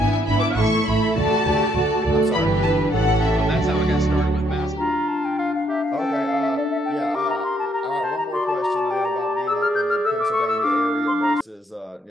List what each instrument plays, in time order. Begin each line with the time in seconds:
Already playing: viola section B3 D4, violin section G#5
0.00 violin section E4 E5, cello section E4
0.13 violin section G#5
0.26 double bass section G#1, viola section B3 D4, violin section E4 E5 B5
0.39 violin section D6
0.55 double bass section A1, viola section A3 E4, violin section A4 E5 C#6
0.86 double bass section A1, viola section A3 E4, violin section A4 E5 B5
1.16 double bass section D2, viola section A3 F#4, cello section F#4, violin section A4 D5 A5
1.46 double bass section D2, viola section A3 F#4, cello section G4, violin section A4 D5
1.75 double bass section D2, viola section A3 F#4, cello section F#4, violin section A4 D5
2.04 double bass section D2, viola section A3 F#4, cello section A4, violin section A4 D5
2.33 double bass section G1, viola section E3 E4, violin section G4 B4 B5, cello section B4
2.64 viola section D4, violin section A5
2.94 double bass section A1, viola section E3 C#4, violin section G4 A4 F#5, cello section A4
3.25 violin section E5
3.55 double bass section D2, viola section F#3 D4, cello section F#4, violin section F#4 A4 D5
4.17 violin section F#4
4.47 violin section G4
4.78 clarinet D4, oboe F4, flute A#5
5.08 flute A5
5.25 flute G5
5.39 oboe F4, flute F5
5.55 flute F5
5.68 oboe G4, flute E5
5.84 flute F5
5.98 clarinet C#4, oboe A4, flute G5
6.13 flute E5
6.26 flute F5
6.42 flute E5
6.57 clarinet D4, oboe A4, flute D5
6.71 flute E5
6.86 flute G5
6.99 flute F5
7.15 clarinet G4, oboe A#4, flute D6
7.30 flute A#5
7.43 flute C6
7.59 flute A5
7.73 oboe A#4, flute A#5
7.88 flute A#5
8.03 oboe C5, flute A5
8.18 flute A#5
8.32 clarinet F#4, oboe D5, flute C6
8.48 flute A5
8.62 flute A#5
8.76 flute A5
8.90 clarinet G4, oboe D5, flute G5
9.05 flute A#5
9.19 flute A5
9.36 flute A#5
9.47 clarinet G#4, oboe D5, flute E6
9.62 flute F6
9.75 flute G6
9.90 flute F6
10.05 clarinet A4, oboe E5, flute E6
10.19 flute D6
10.32 flute C#6
10.48 flute E6
10.61 clarinet D4, oboe F5, flute D6
11.07 flute C6
11.22 flute A#5
11.37 flute C6